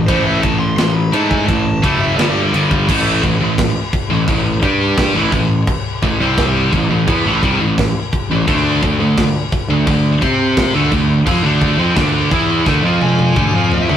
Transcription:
0.07 picked electric bass A1, distorted electric guitar A2 E3 A3, lead electric guitar C5, kick, ride
0.24 lead electric guitar E5
0.42 picked electric bass A1, distorted electric guitar A2 E3, lead electric guitar A5, kick, ride
0.59 lead electric guitar C6
0.77 picked electric bass A1, distorted electric guitar A2 E3, lead electric guitar C6, snare, ride
0.93 lead electric guitar B5
1.12 picked electric bass G#2, distorted electric guitar A2 E3 A3, lead electric guitar A5, ride
1.30 lead electric guitar G#5, kick
1.47 picked electric bass A1, distorted electric guitar A2 E3, lead electric guitar A5, kick, ride
1.82 picked electric bass F#1, distorted electric guitar A2 E3 A3, kick, ride
2.00 lead electric guitar E5
2.17 picked electric bass G1, distorted electric guitar G2 D3 G3, lead electric guitar D5, snare, ride
2.53 picked electric bass G1, distorted electric guitar G2 D3 G3, ride
2.71 kick
2.88 picked electric bass A1, distorted electric guitar A2 E3 A3, kick, crash
3.23 picked electric bass A1, distorted electric guitar A2 E3, kick, crash
3.40 picked electric bass A1, distorted electric guitar A2 E3
3.58 kick, snare, crash
3.93 kick, crash
4.10 picked electric bass A1, distorted electric guitar A2 E3
4.28 picked electric bass A1, distorted electric guitar A2 E3, kick, crash
4.62 picked electric bass G2, distorted electric guitar G3 D4 G4, kick, crash
4.97 kick, snare, crash
5.15 picked electric bass A1, distorted electric guitar A2 E3
5.32 picked electric bass A1, distorted electric guitar A2 E3, kick, crash
5.67 kick, crash
6.02 picked electric bass A1, distorted electric guitar A2 E3, kick, crash
6.20 picked electric bass C2, distorted electric guitar C3 G3 C4
6.38 kick, snare, crash
6.73 picked electric bass A1, distorted electric guitar A2 E3, kick, crash
6.90 picked electric bass A1, distorted electric guitar A2 E3
7.08 picked electric bass E2, distorted electric guitar E3 B3, kick, crash
7.26 picked electric bass A1, distorted electric guitar A2 E3
7.43 picked electric bass C2, distorted electric guitar C3 G3, kick, crash
7.60 picked electric bass A1, distorted electric guitar A2 E3
7.78 kick, snare, crash
8.13 kick, crash
8.30 picked electric bass A1, distorted electric guitar A2 E3
8.47 picked electric bass D2, distorted electric guitar D3 A3 D4, kick, crash
8.83 picked electric bass D2, distorted electric guitar D3 A3, kick, crash
9.00 picked electric bass D2, distorted electric guitar D3 A3
9.18 kick, snare, crash
9.52 kick, crash
9.68 picked electric bass D2, distorted electric guitar D3 A3
9.87 picked electric bass D2, distorted electric guitar D3 A3, kick, crash
10.21 picked electric bass C3, distorted electric guitar C4 G4 C5, kick, crash
10.57 kick, snare, crash
10.74 picked electric bass D2, distorted electric guitar D3 A3
10.92 picked electric bass D2, distorted electric guitar D3 A3, kick, crash
11.26 picked electric bass F2, distorted electric guitar F3 C4, kick, crash
11.44 picked electric bass D2, distorted electric guitar D3 A3 D4
11.61 kick, crash
11.78 picked electric bass F2, distorted electric guitar F3 C4
11.96 picked electric bass D2, distorted electric guitar D3 A3 D4, kick, snare, crash
12.31 picked electric bass E2, distorted electric guitar E3 B3 E4, kick, crash
12.66 picked electric bass D2, distorted electric guitar D3 A3, kick, snare
12.83 picked electric bass F2, distorted electric guitar F3 C4 F4
13.01 lead electric guitar G#5, high tom
13.19 high tom
13.36 picked electric bass D2, distorted electric guitar D3 A3, kick, mid tom
13.54 picked electric bass F2, distorted electric guitar F3 C4 F4
13.72 lead electric guitar E5, floor tom
13.89 picked electric bass D2, distorted electric guitar D3 A3, floor tom

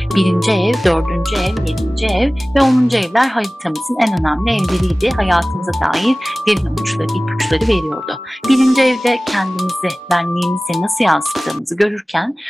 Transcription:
Already playing: 808-style bass A2, grand piano F#3 A3 D4 F#4
0.10 grand piano G3 A3 C#4 E4, soft synth lead A4, celesta C#6, closed hi-hat
0.42 celesta B5, closed hi-hat
0.53 soft synth lead C#5
0.74 celesta A5, cross-stick, snare, closed hi-hat
0.84 808-style bass A1, kick
1.05 celesta C#6
1.25 celesta E6, closed hi-hat
1.36 celesta E6, snare, clap, closed hi-hat
1.46 808-style bass A1, kick, closed hi-hat
1.56 808-style bass A2, grand piano G3 A3 C#4 E4, soft synth lead E5, kick, cross-stick
1.67 closed hi-hat
1.77 808-style bass B1, grand piano A3 B3 D4 F#4, celesta D6, closed hi-hat
2.09 celesta B5, closed hi-hat
2.40 celesta A5, closed hi-hat
2.61 808-style bass B2, snare, clap
2.71 celesta C#6
2.92 celesta D6, closed hi-hat
3.03 celesta D6, closed hi-hat
3.23 closed hi-hat
3.44 celesta D6, closed hi-hat
3.76 celesta B5, closed hi-hat
4.07 celesta A5, closed hi-hat
4.17 808-style bass B1, kick
4.38 celesta C#6
4.48 808-style bass D3
4.59 celesta D6, closed hi-hat
4.64 808-style bass B1, closed hi-hat
4.69 snare, clap, closed hi-hat
4.75 closed hi-hat
4.76 808-style bass B1, kick, closed hi-hat
4.83 closed hi-hat
4.90 808-style bass B1, kick
5.01 closed hi-hat
5.09 808-style bass D2, grand piano F#3 A3 D4 F#4, celesta D6, kick, closed hi-hat
5.42 celesta B5, closed hi-hat
5.53 808-style bass F#3
5.68 808-style bass D2
5.73 celesta A5, closed hi-hat
5.94 snare, clap
6.05 celesta C#6
6.26 celesta D6, closed hi-hat
6.35 celesta D6, closed hi-hat
6.57 808-style bass A2, kick, closed hi-hat
6.77 grand piano G3 A3 C#4 E4, celesta C#6, closed hi-hat
7.09 celesta B5, closed hi-hat
7.40 celesta A5, snare, closed hi-hat
7.51 808-style bass A1, kick
7.61 kick, snare
7.72 celesta C#6
7.92 celesta E6
8.03 celesta E6
8.43 grand piano A3 B3 D4 F#4, celesta D6, closed hi-hat, crash
8.75 celesta B5, closed hi-hat
9.07 celesta A5, closed hi-hat
9.28 snare, clap
9.38 celesta C#6
9.59 celesta D6, closed hi-hat
9.69 celesta D6, closed hi-hat
9.90 closed hi-hat
10.11 celesta D6, closed hi-hat
10.42 celesta B5, closed hi-hat
10.74 celesta A5, closed hi-hat
11.05 celesta C#6
11.26 celesta D6, closed hi-hat
11.31 closed hi-hat
11.36 celesta D6, snare, clap, closed hi-hat
11.41 closed hi-hat
11.43 closed hi-hat
11.50 closed hi-hat

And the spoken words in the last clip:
1. ev, 4. ev, 7. ev ve 10. evler haritamızın en önemli evleriydi. Hayatımıza dair derin uçları, ipuçları veriyordu. 1. evde kendimizi, benliğimizi nasıl yansıttığımızı görürken